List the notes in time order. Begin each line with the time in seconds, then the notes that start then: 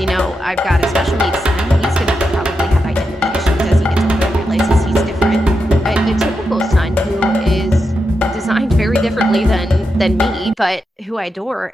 0.08 djembe slap, djembe bass
0.19 bombo rim, cowbell, djembe slap, djembe tone
0.33 bombo rim
0.57 bombo rim, cowbell
0.70 bombo low, djembe tone, djembe bass
0.83 djembe slap
0.95 cowbell, djembe slap
1.08 djembe slap, djembe tone
1.10 djembe tone
1.20 bombo rim, djembe slap
1.33 cowbell, djembe slap
1.45 djembe slap, djembe tone, djembe bass
1.59 djembe slap
1.71 bombo low, cowbell, djembe tone
1.83 bombo rim, djembe slap, djembe tone
1.96 djembe slap
2.08 djembe slap, djembe bass
2.21 bombo rim, cowbell, djembe slap, djembe tone
2.33 bombo rim, djembe tone
2.46 djembe slap
2.59 bombo rim, djembe slap
2.71 bombo low, djembe tone, djembe bass, low conga
2.84 djembe slap, high conga
2.96 cowbell, djembe slap, high conga
3.09 djembe slap, djembe tone, high conga
3.22 bombo rim, high conga
3.35 cowbell, djembe slap
3.46 djembe slap, djembe tone, djembe bass, low conga
3.59 djembe slap, high conga
3.72 bombo low, cowbell, djembe tone
3.84 bombo rim, djembe tone
3.96 djembe slap, high conga
4.09 djembe slap, djembe bass, low conga
4.21 bombo rim, cowbell, djembe slap, djembe tone
4.34 bombo rim, djembe tone
4.47 high conga
4.59 bombo rim, cowbell, djembe slap
4.71 bombo rim, bombo low, djembe tone, high conga, low conga, djembe bass
4.85 bombo rim, high conga
4.95 cowbell, djembe slap, djembe tone
5.10 djembe tone
5.21 bombo rim, high conga, djembe tone
5.35 cowbell
5.47 djembe slap, djembe tone, low conga, djembe bass
5.60 djembe slap, high conga
5.71 bombo low, cowbell, djembe tone, high conga
5.85 bombo rim, djembe tone
5.96 bombo rim, djembe slap, high conga
6.10 djembe slap, low conga, djembe bass
6.21 cowbell, djembe slap, djembe tone
6.34 high conga
6.46 djembe slap, high conga
6.60 bombo rim, cowbell
6.71 bombo low, djembe tone, low conga, djembe bass
6.84 high conga
6.97 cowbell, djembe slap
7.10 djembe tone
7.21 bombo rim, high conga
7.35 cowbell, djembe slap, high conga
7.46 djembe tone, low conga, djembe bass
7.59 bombo rim, djembe slap, high conga
7.71 bombo low, cowbell, djembe slap
7.96 high conga
8.09 djembe slap, low conga, djembe bass
8.21 bombo rim, cowbell, djembe slap, high conga, djembe tone
8.34 djembe slap
8.45 high conga
8.58 high conga
8.70 bombo low, djembe tone, low conga, djembe bass
8.83 high conga
8.96 cowbell
9.09 djembe tone
9.20 bombo rim, high conga
9.33 cowbell, djembe slap, high conga
9.44 djembe tone, low conga, djembe bass
9.58 bombo rim, djembe slap, high conga
9.70 bombo low, cowbell, djembe slap
9.83 djembe tone
9.95 high conga
10.08 djembe slap, low conga, djembe bass
10.20 bombo rim, cowbell, djembe slap, djembe tone
10.34 djembe slap
10.45 high conga